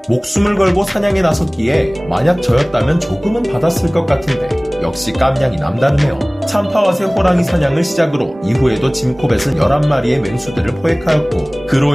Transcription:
0.04 closed hi-hat medium
0.36 0.59 E1 loud
0.36 kick loud
0.46 cross-stick medium
0.46 closed hi-hat medium
0.57 0.67 E2 loud
0.57 cross-stick medium
0.68 0.91 E1 loud
0.68 kick medium
0.68 clap medium
0.68 closed hi-hat medium
0.75 closed hi-hat medium
0.82 closed hi-hat soft
0.89 1.01 D1 loud
0.89 clap loud
0.89 closed hi-hat medium
1.00 1.10 E1 loud
1.10 1.31 E1 loud
1.10 kick medium
1.10 closed hi-hat medium
1.32 1.73 E2 loud
1.32 kick medium
1.32 closed hi-hat medium
1.37 closed hi-hat medium
1.42 closed hi-hat medium
1.48 closed hi-hat medium
1.53 closed hi-hat medium
1.74 2.46 G1 loud
1.74 2.81 G3 medium
1.74 1.90 G4 medium
1.74 kick loud
1.74 closed hi-hat medium
1.95 3.02 B3 medium
1.95 2.35 A4 medium
1.95 closed hi-hat medium
2.17 closed hi-hat medium
2.38 2.79 F#4 medium
2.38 2.78 B4 medium
2.49 2.79 G1 loud
2.49 kick medium
2.59 3.66 G4 loud
2.59 clap loud
2.59 closed hi-hat medium
2.81 3.56 G1 loud
2.81 3.87 F#4 medium
2.81 2.97 C5 medium
2.81 kick medium
2.81 closed hi-hat medium
3.02 4.08 D4 medium
3.02 3.18 D5 medium
3.02 closed hi-hat medium
3.23 3.64 B3 medium
3.23 3.39 A4 medium
3.44 4.51 G3 medium
3.44 3.61 G4 medium
3.44 closed hi-hat medium
3.55 3.75 F#1 loud
3.66 4.72 B3 medium
3.66 4.06 B4 medium
3.76 4.07 G2 loud
3.76 kick loud
3.87 closed hi-hat medium
4.08 4.49 G1 loud
4.08 4.50 F#4 medium
4.08 4.24 G4 medium
4.08 kick medium
4.08 closed hi-hat medium
4.29 5.15 G4 loud
4.29 4.46 B4 medium
4.29 clap loud
4.29 closed hi-hat medium
4.51 5.12 G1 loud
4.51 5.15 F#4 medium
4.51 4.67 A4 medium
4.51 kick medium
4.51 closed hi-hat medium
4.58 closed hi-hat medium
4.65 closed hi-hat soft
4.72 5.15 D4 medium
4.72 5.12 B4 medium
4.72 closed hi-hat medium
4.93 5.15 B3 medium
4.93 closed hi-hat medium
5.14 5.69 C2 loud
5.14 6.21 C3 medium
5.14 5.31 C5 medium
5.14 kick loud
5.14 closed hi-hat medium
5.36 6.42 G3 medium
5.36 5.76 D5 medium
5.36 closed hi-hat medium
5.57 closed hi-hat medium
5.68 5.88 C3 loud
5.78 6.20 D4 medium
5.78 6.18 C5 medium
5.89 6.20 C2 loud
5.89 kick medium
6.00 7.06 E4 loud
6.00 clap loud
6.00 closed hi-hat medium
6.21 6.72 G2 loud
6.21 7.28 D4 medium
6.21 6.37 D5 medium
6.21 kick medium
6.21 closed hi-hat medium
6.42 7.49 C4 medium
6.42 6.58 E5 medium
6.42 closed hi-hat medium
6.63 7.05 G3 medium
6.63 6.80 D5 medium
6.84 7.91 C3 medium
6.84 7.01 C5 loud
6.84 closed hi-hat medium
7.06 8.13 G3 medium
7.06 7.46 E5 medium
7.17 7.40 C2 loud
7.17 kick loud
7.27 cross-stick medium
7.27 closed hi-hat medium
7.38 7.48 C3 loud
7.38 cross-stick medium
7.48 7.70 C2 loud
7.48 7.90 D4 medium
7.48 7.65 C5 medium
7.48 kick loud
7.48 clap medium
7.48 closed hi-hat medium
7.56 closed hi-hat medium
7.63 closed hi-hat soft
7.70 8.55 E4 loud
7.70 8.51 G4 medium
7.91 8.55 D4 medium
8.13 8.55 C4 medium
8.34 8.53 G3 medium
8.54 9.27 G1 loud
8.54 9.61 G3 loud
8.54 8.71 G4 medium
8.54 kick loud
8.54 closed hi-hat medium
8.76 9.83 B3 medium
8.76 9.16 A4 medium
8.76 closed hi-hat medium
8.98 closed hi-hat medium
9.19 9.60 F#4 medium
9.19 9.59 B4 medium
9.29 9.60 G1 loud
9.29 kick medium
9.40 10.47 G4 loud
9.40 clap loud
9.40 closed hi-hat medium
9.61 10.37 G1 loud
9.61 10.68 F#4 medium
9.61 9.78 C5 medium
9.61 kick medium
9.61 closed hi-hat medium
9.83 10.89 D4 medium
9.83 9.99 D5 medium
9.83 closed hi-hat medium
10.04 10.45 B3 medium
10.04 10.20 A4 medium
10.25 11.32 G3 medium
10.25 10.41 G4 medium
10.25 closed hi-hat medium
10.36 10.56 F#1 loud
10.46 11.53 B3 medium
10.46 10.87 B4 medium
10.57 10.88 G2 loud
10.57 kick loud
10.68 closed hi-hat medium
10.89 11.30 G1 loud
10.89 11.30 F#4 medium
10.89 11.05 G4 medium
10.89 kick medium
10.89 closed hi-hat medium
11.10 11.90 G4 loud
11.10 11.27 B4 medium
11.10 clap loud
11.10 closed hi-hat medium
11.32 11.90 G1 loud
11.32 11.90 F#4 medium
11.32 11.48 A4 medium
11.32 kick medium
11.32 closed hi-hat medium
11.39 closed hi-hat medium
11.46 closed hi-hat soft
11.53 11.90 D4 medium
11.53 11.90 B4 medium
11.53 closed hi-hat medium
11.74 11.90 B3 medium
11.74 closed hi-hat medium

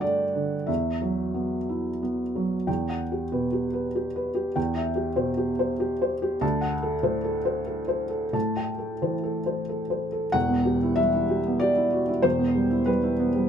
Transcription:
0.00 0.64 G2 medium
0.00 0.35 D3 soft
0.00 0.03 A3 soft
0.00 0.55 A3 soft
0.00 0.22 D4 soft
0.00 0.67 D5 medium
0.00 0.71 F#5 medium
0.00 0.71 G5 medium
0.35 0.68 D3 soft
0.67 2.64 E2 soft
0.67 2.01 E5 medium
1.01 1.55 F#3 soft
1.34 1.88 B3 soft
1.69 2.22 E4 soft
2.02 2.55 B3 soft
2.35 2.68 F#3 soft
2.67 4.52 E2 soft
2.67 3.02 G5 soft
2.90 3.24 F#5 soft
3.12 3.46 G4 soft
3.32 4.56 B2 soft
3.32 3.66 B4 soft
3.53 3.86 G4 soft
3.73 4.07 B4 soft
3.95 4.28 G4 soft
4.16 4.48 B4 soft
4.35 4.56 G4 soft
4.56 6.38 E2 medium
4.56 4.88 G5 medium
4.76 5.09 E5 soft
4.96 5.29 G4 soft
5.16 6.41 B2 soft
5.16 5.50 C5 medium
5.37 5.71 G4 medium
5.59 5.92 C5 medium
5.80 6.13 G4 medium
6.02 6.34 C5 medium
6.22 6.42 G4 medium
6.41 8.30 D2 medium
6.41 6.74 A5 medium
6.61 6.95 F#5 medium
6.82 7.16 A4 medium
7.03 8.31 A2 medium
7.03 7.37 C5 medium
7.24 7.59 A4 medium
7.45 7.80 C5 medium
7.66 8.02 A4 medium
7.88 8.24 C5 soft
8.10 8.33 A4 soft
8.33 10.30 A2 medium
8.33 8.70 A5 soft
8.57 8.93 G5 soft
8.78 9.15 A4 soft
9.02 10.35 E3 soft
9.02 9.38 C5 soft
9.24 9.59 A4 soft
9.46 9.82 C5 soft
9.69 10.05 A4 soft
9.90 10.26 C5 soft
10.12 10.34 A4 soft
10.32 12.20 E1 medium
10.32 12.20 E2 medium
10.32 10.98 F#5 medium
10.49 10.76 B3 soft
10.65 10.92 G4 soft
10.83 11.08 E4 soft
10.96 11.23 G3 medium
10.96 11.60 E5 medium
11.15 11.40 E4 medium
11.29 11.55 G4 soft
11.47 11.71 B3 soft
11.60 11.87 G4 medium
11.60 12.23 D5 medium
11.76 12.02 E4 soft
11.92 12.08 F#4 soft
12.08 12.24 E4 soft
12.22 13.48 E1 medium
12.22 13.48 E2 medium
12.22 12.87 C5 medium
12.39 12.65 B3 medium
12.55 12.81 G3 medium
12.70 12.97 E4 soft
12.86 13.13 G3 medium
12.86 13.48 B4 medium
13.03 13.29 E4 medium
13.20 13.45 B3 medium
13.35 13.48 G3 medium

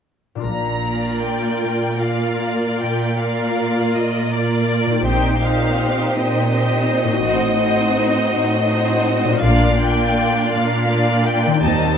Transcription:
0.35 4.25 A#2 soft
0.35 4.27 D4 soft
0.39 4.29 F4 soft
0.39 4.32 A#4 soft
0.45 1.19 A#1 soft
0.45 1.48 A#2 soft
0.45 1.19 A#5 medium
0.84 1.98 A#3 soft
0.84 1.98 F4 soft
0.84 1.98 A#4 soft
0.84 1.98 D5 soft
1.24 2.01 G5 soft
1.62 2.65 A#2 soft
2.00 3.15 A#3 soft
2.00 3.15 F4 soft
2.00 3.16 A#4 soft
2.00 3.16 D5 soft
2.00 2.79 F5 soft
2.79 3.81 A#2 soft
2.79 3.18 G5 soft
3.17 4.29 A#3 soft
3.17 4.29 F4 soft
3.17 4.29 A#4 soft
3.17 4.29 D5 soft
3.17 3.94 F5 soft
3.94 4.92 A#2 soft
3.94 4.31 D#5 medium
4.31 5.03 A#3 soft
4.31 5.03 F4 soft
4.31 5.03 A#4 soft
4.31 5.03 D5 soft
4.31 5.05 D5 soft
4.86 7.16 A#2 soft
4.90 7.07 D#4 soft
4.95 7.20 G4 soft
4.99 5.73 A#1 soft
4.99 7.16 C5 soft
5.05 6.01 A#2 soft
5.05 5.40 C4 soft
5.05 5.41 D#4 soft
5.05 5.40 G4 soft
5.05 5.40 C5 soft
5.05 5.40 G5 medium
5.41 6.48 C4 soft
5.41 6.49 D#4 soft
5.41 6.48 G4 soft
5.41 6.49 C5 soft
5.41 6.15 F5 medium
6.13 7.09 A#2 soft
6.13 9.41 D#5 medium
6.50 7.21 C4 soft
6.50 7.21 D#4 soft
6.50 7.21 G4 soft
6.50 7.21 C5 soft
7.04 9.36 A2 soft
7.09 9.38 D#4 soft
7.13 9.40 F#4 soft
7.17 7.90 A1 soft
7.17 9.42 C5 soft
7.22 8.18 A2 soft
7.22 7.56 C4 soft
7.22 7.56 D#4 soft
7.22 7.56 F#4 soft
7.22 7.56 C5 soft
7.57 8.65 C4 soft
7.57 8.65 D#4 soft
7.57 8.65 F#4 soft
7.57 8.65 C5 soft
8.31 9.28 A2 soft
8.67 9.40 C4 soft
8.67 9.40 D#4 soft
8.67 9.40 F#4 soft
8.67 9.40 C5 soft
9.24 11.58 A#2 soft
9.28 11.60 D4 soft
9.33 11.62 F4 soft
9.37 11.65 A#4 soft
9.41 10.13 A#1 medium
9.41 10.40 A#2 medium
9.41 9.79 A#3 soft
9.41 9.79 D4 soft
9.41 9.78 F4 soft
9.41 9.78 D5 soft
9.41 9.79 F5 medium
9.79 10.87 A#3 soft
9.79 10.87 D4 soft
9.79 10.86 F4 soft
9.79 10.86 D5 soft
9.79 10.53 G5 medium
10.52 11.50 A#2 medium
10.52 11.24 F5 medium
10.88 11.62 A#3 soft
10.88 11.62 D4 soft
10.88 11.62 F4 soft
10.88 11.62 D5 soft
11.25 11.64 G5 medium
11.46 11.97 D#3 soft
11.51 11.97 C4 soft
11.55 11.97 D#4 soft
11.59 11.97 G3 soft
11.59 11.97 C4 soft
11.59 11.97 G4 soft
11.63 11.97 D#2 soft
11.63 11.97 D#2 medium
11.63 11.97 D#4 soft
11.63 11.97 D#5 soft
11.63 11.97 A5 medium

